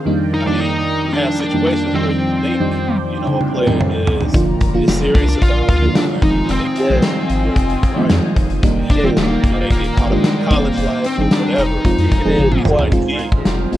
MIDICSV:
0, 0, Header, 1, 6, 480
1, 0, Start_track
1, 0, Tempo, 535714
1, 55, Time_signature, 4, 2, 24, 8
1, 12337, End_track
2, 0, Start_track
2, 0, Title_t, "Analog synth pad"
2, 0, Program_c, 0, 89
2, 0, Note_on_c, 0, 51, 84
2, 54, Note_on_c, 0, 70, 70
2, 54, Note_on_c, 0, 79, 87
2, 55, Note_on_c, 0, 74, 72
2, 56, Note_on_c, 0, 53, 75
2, 1718, Note_off_c, 0, 70, 0
2, 1740, Note_on_c, 0, 72, 74
2, 3858, Note_off_c, 0, 51, 0
2, 3858, Note_off_c, 0, 79, 0
2, 3860, Note_off_c, 0, 53, 0
2, 3876, Note_off_c, 0, 72, 0
2, 3894, Note_on_c, 0, 65, 79
2, 3894, Note_on_c, 0, 70, 72
2, 3896, Note_on_c, 0, 82, 88
2, 5539, Note_off_c, 0, 74, 0
2, 5558, Note_off_c, 0, 65, 0
2, 5558, Note_off_c, 0, 70, 0
2, 5559, Note_off_c, 0, 82, 0
2, 5576, Note_on_c, 0, 72, 73
2, 5577, Note_on_c, 0, 65, 81
2, 5579, Note_on_c, 0, 75, 77
2, 5579, Note_on_c, 0, 80, 88
2, 7714, Note_off_c, 0, 72, 0
2, 7715, Note_off_c, 0, 65, 0
2, 7715, Note_off_c, 0, 75, 0
2, 7715, Note_off_c, 0, 80, 0
2, 7734, Note_on_c, 0, 51, 80
2, 7734, Note_on_c, 0, 74, 74
2, 7735, Note_on_c, 0, 70, 74
2, 7736, Note_on_c, 0, 79, 85
2, 9398, Note_off_c, 0, 70, 0
2, 9416, Note_on_c, 0, 72, 76
2, 10586, Note_off_c, 0, 74, 0
2, 10586, Note_off_c, 0, 79, 0
2, 10620, Note_on_c, 0, 80, 81
2, 10621, Note_on_c, 0, 77, 72
2, 11539, Note_off_c, 0, 51, 0
2, 11554, Note_off_c, 0, 72, 0
2, 11568, Note_off_c, 0, 80, 0
2, 11569, Note_off_c, 0, 77, 0
2, 11583, Note_on_c, 0, 77, 66
2, 11583, Note_on_c, 0, 80, 84
2, 11585, Note_on_c, 0, 72, 70
2, 11586, Note_on_c, 0, 63, 72
2, 12337, Note_off_c, 0, 63, 0
2, 12337, Note_off_c, 0, 72, 0
2, 12337, Note_off_c, 0, 77, 0
2, 12337, Note_off_c, 0, 80, 0
2, 12337, End_track
3, 0, Start_track
3, 0, Title_t, "Lead electric guitar"
3, 0, Program_c, 1, 29
3, 303, Note_on_c, 1, 63, 107
3, 411, Note_off_c, 1, 63, 0
3, 421, Note_on_c, 1, 62, 96
3, 543, Note_off_c, 1, 62, 0
3, 543, Note_on_c, 1, 63, 99
3, 1014, Note_off_c, 1, 63, 0
3, 1018, Note_on_c, 1, 62, 93
3, 1240, Note_off_c, 1, 62, 0
3, 1259, Note_on_c, 1, 62, 101
3, 1488, Note_off_c, 1, 62, 0
3, 1499, Note_on_c, 1, 62, 103
3, 1737, Note_on_c, 1, 60, 82
3, 1744, Note_off_c, 1, 62, 0
3, 2660, Note_off_c, 1, 60, 0
3, 4616, Note_on_c, 1, 62, 95
3, 4727, Note_off_c, 1, 62, 0
3, 4737, Note_on_c, 1, 62, 97
3, 4858, Note_off_c, 1, 62, 0
3, 4858, Note_on_c, 1, 65, 105
3, 5090, Note_off_c, 1, 65, 0
3, 5100, Note_on_c, 1, 65, 103
3, 5340, Note_off_c, 1, 65, 0
3, 5344, Note_on_c, 1, 62, 101
3, 5407, Note_off_c, 1, 62, 0
3, 5582, Note_on_c, 1, 63, 99
3, 5821, Note_on_c, 1, 60, 82
3, 5826, Note_off_c, 1, 63, 0
3, 7222, Note_off_c, 1, 60, 0
3, 7982, Note_on_c, 1, 62, 90
3, 8102, Note_off_c, 1, 62, 0
3, 8103, Note_on_c, 1, 60, 83
3, 8148, Note_off_c, 1, 60, 0
3, 8223, Note_on_c, 1, 58, 81
3, 8666, Note_off_c, 1, 58, 0
3, 8706, Note_on_c, 1, 58, 88
3, 9064, Note_off_c, 1, 58, 0
3, 9068, Note_on_c, 1, 56, 85
3, 9422, Note_off_c, 1, 56, 0
3, 9425, Note_on_c, 1, 58, 98
3, 9907, Note_off_c, 1, 58, 0
3, 9910, Note_on_c, 1, 60, 91
3, 10148, Note_on_c, 1, 62, 96
3, 10150, Note_off_c, 1, 60, 0
3, 10388, Note_off_c, 1, 62, 0
3, 10392, Note_on_c, 1, 63, 102
3, 11307, Note_off_c, 1, 63, 0
3, 12337, End_track
4, 0, Start_track
4, 0, Title_t, "FM electric piano"
4, 0, Program_c, 2, 5
4, 0, Control_c, 2, 64, 127
4, 51, Note_on_c, 2, 41, 94
4, 51, Note_on_c, 2, 51, 85
4, 53, Note_on_c, 2, 55, 86
4, 56, Note_on_c, 2, 58, 84
4, 60, Note_on_c, 2, 62, 86
4, 60, Note_on_c, 2, 63, 100
4, 67, Control_c, 2, 64, 0
4, 239, Control_c, 2, 64, 127
4, 349, Note_off_c, 2, 41, 0
4, 349, Note_off_c, 2, 51, 0
4, 350, Note_off_c, 2, 55, 0
4, 351, Note_off_c, 2, 58, 0
4, 353, Note_off_c, 2, 62, 0
4, 353, Note_off_c, 2, 63, 0
4, 414, Note_on_c, 2, 41, 77
4, 416, Note_on_c, 2, 51, 73
4, 418, Note_on_c, 2, 55, 70
4, 419, Note_on_c, 2, 58, 71
4, 423, Note_on_c, 2, 74, 69
4, 425, Note_on_c, 2, 63, 83
4, 1203, Note_off_c, 2, 41, 0
4, 1204, Note_off_c, 2, 51, 0
4, 1205, Note_off_c, 2, 55, 0
4, 1205, Note_off_c, 2, 58, 0
4, 1208, Note_off_c, 2, 63, 0
4, 1208, Note_off_c, 2, 74, 0
4, 1375, Note_on_c, 2, 41, 73
4, 1377, Note_on_c, 2, 51, 67
4, 1379, Note_on_c, 2, 55, 68
4, 1380, Note_on_c, 2, 58, 68
4, 1382, Note_on_c, 2, 62, 70
4, 1385, Note_on_c, 2, 63, 81
4, 1723, Note_off_c, 2, 41, 0
4, 1724, Note_off_c, 2, 51, 0
4, 1726, Note_off_c, 2, 55, 0
4, 1731, Note_off_c, 2, 62, 0
4, 1733, Note_off_c, 2, 63, 0
4, 1734, Note_on_c, 2, 41, 81
4, 1734, Note_on_c, 2, 51, 77
4, 1737, Note_on_c, 2, 55, 73
4, 1738, Note_off_c, 2, 58, 0
4, 1739, Note_on_c, 2, 60, 74
4, 1742, Note_on_c, 2, 62, 72
4, 1744, Note_on_c, 2, 63, 93
4, 1746, Control_c, 2, 64, 0
4, 1892, Control_c, 2, 64, 127
4, 2227, Note_off_c, 2, 41, 0
4, 2228, Note_off_c, 2, 51, 0
4, 2229, Note_off_c, 2, 55, 0
4, 2230, Note_off_c, 2, 60, 0
4, 2231, Note_off_c, 2, 62, 0
4, 2232, Note_off_c, 2, 63, 0
4, 2324, Note_on_c, 2, 41, 87
4, 2327, Note_on_c, 2, 51, 81
4, 2330, Note_on_c, 2, 55, 83
4, 2331, Note_on_c, 2, 60, 82
4, 2335, Note_on_c, 2, 62, 85
4, 2335, Note_on_c, 2, 63, 98
4, 3118, Note_off_c, 2, 41, 0
4, 3120, Note_off_c, 2, 51, 0
4, 3121, Note_off_c, 2, 55, 0
4, 3122, Note_off_c, 2, 60, 0
4, 3123, Note_off_c, 2, 62, 0
4, 3124, Note_off_c, 2, 63, 0
4, 3285, Note_on_c, 2, 41, 91
4, 3286, Note_on_c, 2, 51, 80
4, 3289, Note_on_c, 2, 55, 83
4, 3291, Note_on_c, 2, 60, 82
4, 3294, Note_on_c, 2, 62, 85
4, 3295, Note_on_c, 2, 63, 99
4, 3783, Note_off_c, 2, 41, 0
4, 3784, Note_off_c, 2, 51, 0
4, 3785, Note_off_c, 2, 55, 0
4, 3786, Note_off_c, 2, 60, 0
4, 3787, Note_off_c, 2, 62, 0
4, 3788, Note_off_c, 2, 63, 0
4, 3881, Note_on_c, 2, 50, 92
4, 3886, Note_on_c, 2, 53, 88
4, 3887, Note_on_c, 2, 58, 84
4, 3891, Note_on_c, 2, 62, 83
4, 3893, Note_on_c, 2, 65, 98
4, 3908, Control_c, 2, 64, 0
4, 4044, Control_c, 2, 64, 127
4, 4184, Note_off_c, 2, 50, 0
4, 4186, Note_off_c, 2, 53, 0
4, 4187, Note_off_c, 2, 58, 0
4, 4189, Note_off_c, 2, 62, 0
4, 4190, Note_off_c, 2, 65, 0
4, 4243, Note_on_c, 2, 50, 86
4, 4246, Note_on_c, 2, 53, 83
4, 4248, Note_on_c, 2, 58, 85
4, 4251, Note_on_c, 2, 62, 79
4, 4254, Note_on_c, 2, 65, 98
4, 5038, Note_off_c, 2, 50, 0
4, 5039, Note_off_c, 2, 53, 0
4, 5040, Note_off_c, 2, 58, 0
4, 5042, Note_off_c, 2, 62, 0
4, 5043, Note_off_c, 2, 65, 0
4, 5208, Note_on_c, 2, 50, 77
4, 5210, Note_on_c, 2, 53, 71
4, 5213, Note_on_c, 2, 58, 68
4, 5217, Note_on_c, 2, 62, 67
4, 5218, Note_on_c, 2, 64, 70
4, 5274, Note_off_c, 2, 64, 0
4, 5275, Note_on_c, 2, 65, 87
4, 5563, Note_off_c, 2, 53, 0
4, 5570, Note_on_c, 2, 51, 81
4, 5571, Note_off_c, 2, 50, 0
4, 5574, Note_off_c, 2, 58, 0
4, 5574, Note_on_c, 2, 53, 77
4, 5576, Note_off_c, 2, 62, 0
4, 5578, Note_on_c, 2, 56, 78
4, 5580, Note_on_c, 2, 60, 72
4, 5584, Note_on_c, 2, 63, 93
4, 5585, Control_c, 2, 64, 0
4, 5605, Note_off_c, 2, 65, 0
4, 5733, Control_c, 2, 64, 127
4, 6065, Note_off_c, 2, 51, 0
4, 6067, Note_off_c, 2, 53, 0
4, 6069, Note_off_c, 2, 56, 0
4, 6070, Note_off_c, 2, 60, 0
4, 6072, Note_off_c, 2, 63, 0
4, 6171, Note_on_c, 2, 51, 75
4, 6173, Note_on_c, 2, 53, 71
4, 6176, Note_on_c, 2, 56, 70
4, 6180, Note_on_c, 2, 60, 70
4, 6182, Note_on_c, 2, 63, 83
4, 6962, Note_off_c, 2, 51, 0
4, 6963, Note_off_c, 2, 53, 0
4, 6964, Note_off_c, 2, 56, 0
4, 6966, Note_off_c, 2, 60, 0
4, 6967, Note_off_c, 2, 63, 0
4, 7132, Note_on_c, 2, 51, 89
4, 7132, Note_on_c, 2, 53, 88
4, 7136, Note_on_c, 2, 56, 88
4, 7139, Note_on_c, 2, 60, 82
4, 7140, Note_on_c, 2, 63, 98
4, 7626, Note_off_c, 2, 51, 0
4, 7626, Note_off_c, 2, 53, 0
4, 7629, Note_off_c, 2, 56, 0
4, 7630, Note_off_c, 2, 60, 0
4, 7631, Note_off_c, 2, 63, 0
4, 7734, Note_on_c, 2, 51, 88
4, 7735, Note_on_c, 2, 55, 84
4, 7738, Note_on_c, 2, 58, 89
4, 7741, Note_on_c, 2, 62, 83
4, 7743, Note_on_c, 2, 63, 109
4, 7745, Control_c, 2, 64, 0
4, 7894, Control_c, 2, 64, 127
4, 8030, Note_off_c, 2, 51, 0
4, 8031, Note_off_c, 2, 55, 0
4, 8033, Note_off_c, 2, 58, 0
4, 8034, Note_off_c, 2, 62, 0
4, 8035, Note_off_c, 2, 63, 0
4, 8093, Note_on_c, 2, 51, 81
4, 8095, Note_on_c, 2, 55, 75
4, 8100, Note_on_c, 2, 58, 71
4, 8101, Note_on_c, 2, 62, 72
4, 8104, Note_on_c, 2, 65, 85
4, 8883, Note_off_c, 2, 51, 0
4, 8884, Note_off_c, 2, 55, 0
4, 8886, Note_off_c, 2, 58, 0
4, 8887, Note_off_c, 2, 62, 0
4, 8888, Note_off_c, 2, 65, 0
4, 9049, Note_on_c, 2, 51, 76
4, 9053, Note_on_c, 2, 67, 71
4, 9055, Note_on_c, 2, 58, 68
4, 9059, Note_on_c, 2, 62, 71
4, 9062, Note_on_c, 2, 65, 83
4, 9399, Note_off_c, 2, 51, 0
4, 9406, Note_off_c, 2, 62, 0
4, 9410, Note_on_c, 2, 51, 85
4, 9413, Note_on_c, 2, 55, 75
4, 9414, Note_off_c, 2, 67, 0
4, 9415, Note_off_c, 2, 58, 0
4, 9415, Note_on_c, 2, 60, 75
4, 9417, Note_on_c, 2, 62, 73
4, 9418, Note_off_c, 2, 65, 0
4, 9421, Note_on_c, 2, 63, 85
4, 9427, Control_c, 2, 64, 0
4, 9576, Control_c, 2, 64, 127
4, 9905, Note_off_c, 2, 51, 0
4, 9907, Note_off_c, 2, 55, 0
4, 9908, Note_off_c, 2, 60, 0
4, 9909, Note_off_c, 2, 62, 0
4, 9911, Note_off_c, 2, 63, 0
4, 10011, Note_on_c, 2, 51, 76
4, 10014, Note_on_c, 2, 55, 74
4, 10015, Note_on_c, 2, 60, 70
4, 10019, Note_on_c, 2, 62, 68
4, 10021, Note_on_c, 2, 63, 84
4, 10606, Note_off_c, 2, 60, 0
4, 10607, Note_off_c, 2, 63, 0
4, 10611, Note_on_c, 2, 53, 80
4, 10613, Note_off_c, 2, 51, 0
4, 10614, Note_off_c, 2, 55, 0
4, 10614, Note_on_c, 2, 56, 74
4, 10617, Note_off_c, 2, 62, 0
4, 10617, Note_on_c, 2, 60, 72
4, 10618, Note_on_c, 2, 63, 68
4, 10622, Note_on_c, 2, 65, 89
4, 10627, Control_c, 2, 64, 0
4, 10801, Control_c, 2, 64, 127
4, 10909, Note_off_c, 2, 53, 0
4, 10910, Note_off_c, 2, 56, 0
4, 10912, Note_off_c, 2, 60, 0
4, 10912, Note_off_c, 2, 63, 0
4, 10914, Note_off_c, 2, 65, 0
4, 10969, Note_on_c, 2, 53, 93
4, 10972, Note_on_c, 2, 56, 83
4, 10974, Note_on_c, 2, 60, 82
4, 10978, Note_on_c, 2, 63, 81
4, 10980, Note_on_c, 2, 68, 100
4, 11465, Note_off_c, 2, 53, 0
4, 11467, Note_off_c, 2, 56, 0
4, 11468, Note_off_c, 2, 60, 0
4, 11470, Note_off_c, 2, 63, 0
4, 11471, Note_off_c, 2, 68, 0
4, 11571, Note_on_c, 2, 56, 84
4, 11574, Note_on_c, 2, 60, 76
4, 11579, Note_on_c, 2, 63, 78
4, 11581, Note_on_c, 2, 65, 99
4, 11587, Control_c, 2, 64, 0
4, 11755, Control_c, 2, 64, 127
4, 12165, Note_off_c, 2, 56, 0
4, 12166, Note_off_c, 2, 60, 0
4, 12168, Note_off_c, 2, 63, 0
4, 12169, Note_off_c, 2, 65, 0
4, 12294, Note_on_c, 2, 56, 79
4, 12295, Note_on_c, 2, 60, 70
4, 12299, Note_on_c, 2, 63, 78
4, 12303, Note_on_c, 2, 65, 92
4, 12337, Note_off_c, 2, 56, 0
4, 12337, Note_off_c, 2, 60, 0
4, 12337, Note_off_c, 2, 63, 0
4, 12337, Note_off_c, 2, 65, 0
4, 12337, End_track
5, 0, Start_track
5, 0, Title_t, "Sub bass"
5, 0, Program_c, 3, 38
5, 3892, Note_on_c, 3, 29, 116
5, 4073, Note_off_c, 3, 29, 0
5, 4132, Note_on_c, 3, 29, 102
5, 4313, Note_off_c, 3, 29, 0
5, 4373, Note_on_c, 3, 29, 110
5, 4554, Note_off_c, 3, 29, 0
5, 4614, Note_on_c, 3, 36, 98
5, 4794, Note_off_c, 3, 36, 0
5, 4855, Note_on_c, 3, 34, 105
5, 5035, Note_off_c, 3, 34, 0
5, 5095, Note_on_c, 3, 38, 87
5, 5275, Note_off_c, 3, 38, 0
5, 5577, Note_on_c, 3, 29, 100
5, 5756, Note_off_c, 3, 29, 0
5, 5816, Note_on_c, 3, 29, 117
5, 5906, Note_off_c, 3, 29, 0
5, 6179, Note_on_c, 3, 34, 91
5, 6267, Note_off_c, 3, 34, 0
5, 6538, Note_on_c, 3, 32, 92
5, 6717, Note_off_c, 3, 32, 0
5, 6774, Note_on_c, 3, 29, 103
5, 6954, Note_off_c, 3, 29, 0
5, 7257, Note_on_c, 3, 41, 101
5, 7346, Note_off_c, 3, 41, 0
5, 7495, Note_on_c, 3, 29, 95
5, 7585, Note_off_c, 3, 29, 0
5, 7614, Note_on_c, 3, 30, 100
5, 7704, Note_off_c, 3, 30, 0
5, 7734, Note_on_c, 3, 29, 104
5, 7914, Note_off_c, 3, 29, 0
5, 7972, Note_on_c, 3, 29, 110
5, 8153, Note_off_c, 3, 29, 0
5, 8215, Note_on_c, 3, 27, 98
5, 8395, Note_off_c, 3, 27, 0
5, 8455, Note_on_c, 3, 29, 103
5, 8635, Note_off_c, 3, 29, 0
5, 8695, Note_on_c, 3, 27, 102
5, 8875, Note_off_c, 3, 27, 0
5, 8938, Note_on_c, 3, 31, 95
5, 9117, Note_off_c, 3, 31, 0
5, 9415, Note_on_c, 3, 29, 108
5, 9595, Note_off_c, 3, 29, 0
5, 9655, Note_on_c, 3, 29, 113
5, 9745, Note_off_c, 3, 29, 0
5, 10017, Note_on_c, 3, 31, 84
5, 10106, Note_off_c, 3, 31, 0
5, 10376, Note_on_c, 3, 29, 93
5, 10556, Note_off_c, 3, 29, 0
5, 10616, Note_on_c, 3, 29, 108
5, 10706, Note_off_c, 3, 29, 0
5, 10734, Note_on_c, 3, 41, 99
5, 10824, Note_off_c, 3, 41, 0
5, 10857, Note_on_c, 3, 29, 91
5, 10946, Note_off_c, 3, 29, 0
5, 10978, Note_on_c, 3, 29, 95
5, 11067, Note_off_c, 3, 29, 0
5, 11098, Note_on_c, 3, 32, 100
5, 11277, Note_off_c, 3, 32, 0
5, 11339, Note_on_c, 3, 30, 99
5, 11428, Note_off_c, 3, 30, 0
5, 11577, Note_on_c, 3, 29, 108
5, 11667, Note_off_c, 3, 29, 0
5, 11935, Note_on_c, 3, 32, 93
5, 12025, Note_off_c, 3, 32, 0
5, 12060, Note_on_c, 3, 29, 97
5, 12238, Note_off_c, 3, 29, 0
5, 12299, Note_on_c, 3, 29, 87
5, 12337, Note_off_c, 3, 29, 0
5, 12337, End_track
6, 0, Start_track
6, 0, Title_t, "Drums"
6, 2932, Note_on_c, 9, 48, 57
6, 3021, Note_off_c, 9, 48, 0
6, 3052, Note_on_c, 9, 48, 57
6, 3141, Note_off_c, 9, 48, 0
6, 3291, Note_on_c, 9, 47, 64
6, 3380, Note_off_c, 9, 47, 0
6, 3410, Note_on_c, 9, 45, 90
6, 3500, Note_off_c, 9, 45, 0
6, 3649, Note_on_c, 9, 43, 106
6, 3739, Note_off_c, 9, 43, 0
6, 3768, Note_on_c, 9, 43, 95
6, 3858, Note_off_c, 9, 43, 0
6, 3890, Note_on_c, 9, 42, 91
6, 3892, Note_on_c, 9, 36, 115
6, 3980, Note_off_c, 9, 42, 0
6, 3981, Note_off_c, 9, 36, 0
6, 4127, Note_on_c, 9, 42, 86
6, 4131, Note_on_c, 9, 36, 97
6, 4217, Note_off_c, 9, 42, 0
6, 4221, Note_off_c, 9, 36, 0
6, 4370, Note_on_c, 9, 54, 71
6, 4372, Note_on_c, 9, 38, 106
6, 4374, Note_on_c, 9, 42, 95
6, 4460, Note_off_c, 9, 54, 0
6, 4461, Note_off_c, 9, 38, 0
6, 4463, Note_off_c, 9, 42, 0
6, 4614, Note_on_c, 9, 36, 98
6, 4615, Note_on_c, 9, 42, 73
6, 4703, Note_off_c, 9, 36, 0
6, 4705, Note_off_c, 9, 42, 0
6, 4855, Note_on_c, 9, 36, 86
6, 4855, Note_on_c, 9, 42, 84
6, 4944, Note_off_c, 9, 36, 0
6, 4944, Note_off_c, 9, 42, 0
6, 5096, Note_on_c, 9, 36, 101
6, 5097, Note_on_c, 9, 42, 84
6, 5186, Note_off_c, 9, 36, 0
6, 5187, Note_off_c, 9, 42, 0
6, 5335, Note_on_c, 9, 38, 115
6, 5335, Note_on_c, 9, 54, 57
6, 5336, Note_on_c, 9, 42, 101
6, 5425, Note_off_c, 9, 38, 0
6, 5425, Note_off_c, 9, 54, 0
6, 5426, Note_off_c, 9, 42, 0
6, 5575, Note_on_c, 9, 36, 113
6, 5576, Note_on_c, 9, 42, 86
6, 5665, Note_off_c, 9, 36, 0
6, 5665, Note_off_c, 9, 42, 0
6, 5814, Note_on_c, 9, 42, 96
6, 5904, Note_off_c, 9, 42, 0
6, 6055, Note_on_c, 9, 42, 85
6, 6144, Note_off_c, 9, 42, 0
6, 6291, Note_on_c, 9, 54, 71
6, 6293, Note_on_c, 9, 38, 109
6, 6295, Note_on_c, 9, 42, 93
6, 6381, Note_off_c, 9, 54, 0
6, 6383, Note_off_c, 9, 38, 0
6, 6385, Note_off_c, 9, 42, 0
6, 6537, Note_on_c, 9, 42, 80
6, 6627, Note_off_c, 9, 42, 0
6, 6775, Note_on_c, 9, 36, 81
6, 6775, Note_on_c, 9, 42, 84
6, 6864, Note_off_c, 9, 36, 0
6, 6864, Note_off_c, 9, 42, 0
6, 6897, Note_on_c, 9, 42, 61
6, 6986, Note_off_c, 9, 42, 0
6, 7017, Note_on_c, 9, 36, 91
6, 7018, Note_on_c, 9, 42, 82
6, 7106, Note_off_c, 9, 36, 0
6, 7108, Note_off_c, 9, 42, 0
6, 7254, Note_on_c, 9, 38, 109
6, 7254, Note_on_c, 9, 42, 94
6, 7254, Note_on_c, 9, 54, 59
6, 7343, Note_off_c, 9, 38, 0
6, 7343, Note_off_c, 9, 54, 0
6, 7344, Note_off_c, 9, 42, 0
6, 7494, Note_on_c, 9, 36, 90
6, 7494, Note_on_c, 9, 42, 85
6, 7584, Note_off_c, 9, 36, 0
6, 7584, Note_off_c, 9, 42, 0
6, 7616, Note_on_c, 9, 42, 60
6, 7705, Note_off_c, 9, 42, 0
6, 7732, Note_on_c, 9, 42, 92
6, 7733, Note_on_c, 9, 36, 114
6, 7822, Note_off_c, 9, 42, 0
6, 7823, Note_off_c, 9, 36, 0
6, 7971, Note_on_c, 9, 42, 84
6, 7974, Note_on_c, 9, 36, 102
6, 8061, Note_off_c, 9, 42, 0
6, 8063, Note_off_c, 9, 36, 0
6, 8213, Note_on_c, 9, 54, 69
6, 8214, Note_on_c, 9, 38, 105
6, 8216, Note_on_c, 9, 42, 98
6, 8302, Note_off_c, 9, 54, 0
6, 8304, Note_off_c, 9, 38, 0
6, 8306, Note_off_c, 9, 42, 0
6, 8455, Note_on_c, 9, 36, 91
6, 8457, Note_on_c, 9, 42, 81
6, 8544, Note_off_c, 9, 36, 0
6, 8547, Note_off_c, 9, 42, 0
6, 8695, Note_on_c, 9, 36, 85
6, 8695, Note_on_c, 9, 42, 85
6, 8785, Note_off_c, 9, 36, 0
6, 8785, Note_off_c, 9, 42, 0
6, 8819, Note_on_c, 9, 42, 59
6, 8908, Note_off_c, 9, 42, 0
6, 8937, Note_on_c, 9, 36, 90
6, 8939, Note_on_c, 9, 42, 82
6, 9027, Note_off_c, 9, 36, 0
6, 9029, Note_off_c, 9, 42, 0
6, 9175, Note_on_c, 9, 38, 117
6, 9175, Note_on_c, 9, 54, 60
6, 9176, Note_on_c, 9, 42, 97
6, 9264, Note_off_c, 9, 38, 0
6, 9265, Note_off_c, 9, 42, 0
6, 9265, Note_off_c, 9, 54, 0
6, 9415, Note_on_c, 9, 36, 109
6, 9416, Note_on_c, 9, 42, 85
6, 9505, Note_off_c, 9, 36, 0
6, 9506, Note_off_c, 9, 42, 0
6, 9654, Note_on_c, 9, 42, 90
6, 9744, Note_off_c, 9, 42, 0
6, 9894, Note_on_c, 9, 42, 85
6, 9984, Note_off_c, 9, 42, 0
6, 10134, Note_on_c, 9, 54, 72
6, 10136, Note_on_c, 9, 38, 109
6, 10138, Note_on_c, 9, 42, 98
6, 10224, Note_off_c, 9, 54, 0
6, 10225, Note_off_c, 9, 38, 0
6, 10227, Note_off_c, 9, 42, 0
6, 10379, Note_on_c, 9, 42, 77
6, 10469, Note_off_c, 9, 42, 0
6, 10615, Note_on_c, 9, 42, 81
6, 10616, Note_on_c, 9, 36, 82
6, 10704, Note_off_c, 9, 42, 0
6, 10706, Note_off_c, 9, 36, 0
6, 10738, Note_on_c, 9, 42, 60
6, 10828, Note_off_c, 9, 42, 0
6, 10855, Note_on_c, 9, 42, 81
6, 10857, Note_on_c, 9, 36, 94
6, 10945, Note_off_c, 9, 42, 0
6, 10946, Note_off_c, 9, 36, 0
6, 11096, Note_on_c, 9, 48, 59
6, 11186, Note_off_c, 9, 48, 0
6, 11215, Note_on_c, 9, 47, 67
6, 11305, Note_off_c, 9, 47, 0
6, 11336, Note_on_c, 9, 45, 101
6, 11425, Note_off_c, 9, 45, 0
6, 11457, Note_on_c, 9, 43, 98
6, 11547, Note_off_c, 9, 43, 0
6, 11574, Note_on_c, 9, 42, 82
6, 11576, Note_on_c, 9, 36, 108
6, 11664, Note_off_c, 9, 42, 0
6, 11665, Note_off_c, 9, 36, 0
6, 11817, Note_on_c, 9, 42, 82
6, 11906, Note_off_c, 9, 42, 0
6, 11935, Note_on_c, 9, 36, 101
6, 12024, Note_off_c, 9, 36, 0
6, 12055, Note_on_c, 9, 38, 100
6, 12056, Note_on_c, 9, 42, 92
6, 12144, Note_off_c, 9, 38, 0
6, 12146, Note_off_c, 9, 42, 0
6, 12299, Note_on_c, 9, 42, 72
6, 12337, Note_off_c, 9, 42, 0
6, 12337, End_track
0, 0, End_of_file